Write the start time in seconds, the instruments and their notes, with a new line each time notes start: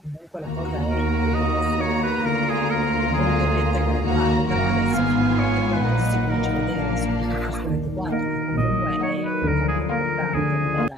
0.45 double bass section D#2, cello section D#2, harp D#3, viola section A#3, violin section F#4 A#5
0.61 harp A#3
0.76 harp F#4
0.90 oboe A#4, harp A#4
1.06 harp F#4
1.20 harp A#3
1.34 harp D#4, oboe D#5
1.50 harp A#3
1.65 harp F#4
1.80 harp A#4, oboe C#5
1.95 harp F#4
2.03 oboe B4
2.10 harp A#3
2.24 cello section D2, double bass section D2, harp D3, violin section F4, oboe A#4
2.39 harp A#3
2.49 oboe G#4
2.54 harp F4
2.69 harp A#4, oboe A#4
2.84 harp F4
2.99 harp A#3
3.14 harp D3, oboe G#4
3.28 harp G#3
3.44 harp F4
3.58 harp A#4
3.73 harp F4
3.88 harp A#3
4.03 cello section D#2, double bass section D#2, harp D#3, viola section A#3, violin section F#4 A#5
4.18 harp A#3
4.34 harp F#4
4.47 double bass section F#1, cello section F#2, viola section A#3, violin section F#4 A#5, harp A#4, oboe A#4
4.63 harp F#4
4.78 harp A#3
4.93 double bass section G#1, cello section G#2, harp G#2, viola section B3, violin section F4 G#5, oboe F5
5.09 harp G#3
5.24 harp F4
5.39 harp G#4, oboe C#5
5.54 harp B4
5.69 harp F4
5.73 oboe B4
5.82 double bass section A#1, cello section A#2, harp A#2, viola section A#3, violin section D#4 F#5, oboe B4
5.98 harp F#3
6.14 harp D#4
6.29 viola section A#3, violin section D#4 F#5, harp F#4, oboe A#4
6.44 harp A#4
6.60 harp D#4
6.73 double bass section A#1, cello section A#2, harp A#2, viola section A#3, violin section D4 F5
6.91 harp F3
7.05 harp D4
7.20 harp F4
7.36 harp A#4
7.51 harp D4
7.65 double bass section D#2, cello section D#3, harp D#3
7.81 harp D#4
7.96 harp A#4
8.10 viola section A#3, violin section D#4 F#5, oboe A#4, harp D#5
8.26 harp F#4
8.41 harp A#4
8.56 double bass section A#1, cello section A#2, harp F#3, oboe D#5
8.72 harp D#4
8.87 harp A#4
9.02 viola section A#3, violin section D#4 F#5, oboe C#5, harp D#5
9.17 harp F#4
9.25 oboe B4
9.32 harp A#4
9.46 double bass section D2, harp D3, cello section D3, oboe A#4
9.61 harp F3
9.68 oboe G#4
9.76 harp F4
9.90 viola section A#3, violin section F4 F5, oboe A#4, harp A#4
10.05 harp F4
10.20 harp F3
10.34 double bass section D2, harp D3, cello section D3, oboe G#4
10.49 harp D4
10.65 harp F4
10.80 viola section A#3, violin section F4 F5, harp A#4